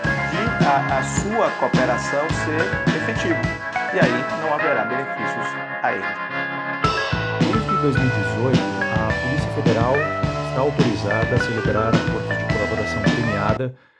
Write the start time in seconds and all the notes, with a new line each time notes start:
0.04 C#2 C#5, kick, open hi-hat
0.08 C#3 F3 G#3 C#4 F4
0.18 C#4 F4 F5
0.22 G#3
0.32 C2 F3 G#3 C#4 F4 F5, snare, open hi-hat
0.47 kick
0.60 C#3 F3 G#3 C#4 F4, snare, open hi-hat
0.75 C#3
0.89 C#2 F3 G#3 C#4 F4, kick, open hi-hat
1.04 G#3 C#4 F4
1.16 kick, open hi-hat
1.31 G#3 C#4 F4
1.46 F3 G#3 C#4 F4, open hi-hat
1.60 G#3 C#4 F4
1.73 C#2 C#3 F3 G#3 C#4 F4, snare, open hi-hat
2.01 F3 G#3 C#4 F4, open hi-hat
2.17 G#3 C#4 F4
2.29 A1 A2 E3 A3 C#4 E4, kick, open hi-hat
2.46 A3 C#4 E4
2.58 F#1 E3 A3 C#4 E4 B4, snare, open hi-hat
2.73 C#5, kick
2.86 A2 E3 A3 C#4 E4 D5, snare, open hi-hat
3.00 A2
3.15 A1 E3 A3 C#4 E4, kick, open hi-hat
3.30 A3 C#4 E4 E5
3.43 E5, kick, open hi-hat
3.59 A3 C#4 E4
3.72 E3 A3 C#4 E4 F#5, open hi-hat
3.88 A3 C#4 E4 D5
4.01 B1 A2 E3 A3 C#4 E4 E5, snare, open hi-hat
4.29 E3 A3 C#4 E4, open hi-hat
4.45 A3 C#4 E4 D5
4.58 C#3 F3 G#3 C#4 F4 F5
4.72 G#3 C#4 F4
4.87 F3 G#3 C#4 F4
5.16 C#3 F3 G#3 C#4 F4
5.43 F3 G#3 C#4 F4
5.58 G#3 C#4 F4
5.68 D#5
5.86 G#3 C#4 F4
6.01 F3 G#3 C#4 F4
6.16 G#3 C#4 F4
6.29 C#3 F3 G#3 C#4 F4
6.58 F3 G#3 C#4 F4
6.73 G#3 C#4 F4
6.84 A4, kick, crash
6.97 C#5
7.11 A1 A2 B4, kick
7.40 snare, open hi-hat
7.53 D2 D3 A4, kick
7.69 A4
7.95 A1 A2 B4, kick, open hi-hat
8.53 G2 G3, snare, open hi-hat
8.81 C#5
8.96 E2 E3, kick
9.10 D5, kick, open hi-hat
9.38 A1 A2, kick
9.66 snare, open hi-hat
9.80 G1 G2, kick
9.95 E5
10.23 D2 D3, kick, open hi-hat
10.79 A1 A2, snare, open hi-hat
11.11 D5
11.22 G1 G2, kick
11.36 B4, kick, open hi-hat
11.58 G4
11.65 E1 E2, kick
11.77 A4
11.93 B4, snare, open hi-hat
12.07 A1 A2, kick
12.31 D5
12.49 E1 E2 E5, kick, open hi-hat
12.77 E5
13.04 D2 D3 D5, snare, open hi-hat
13.23 E5
13.49 B1 B2, kick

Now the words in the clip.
de a, a sua cooperação ser efetiva. E aí não haverá benefícios a ele. Desde 2018, a Polícia Federal está autorizada a celebrar acordos de colaboração premiada